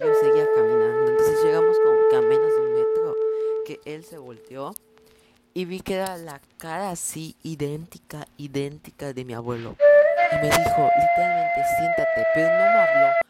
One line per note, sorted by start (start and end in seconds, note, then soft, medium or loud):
0.00 0.64 E3 soft
0.06 3.61 A4 medium
9.80 10.04 D5 medium
10.02 10.16 E5 medium
10.16 10.28 F5 medium
10.29 10.44 E5 medium
10.44 10.57 E5 medium
10.57 11.95 F5 medium
11.94 12.65 E5 medium
12.65 12.79 F5 medium
12.79 13.03 E5 medium
13.03 13.18 F5 medium
13.18 13.21 E5 medium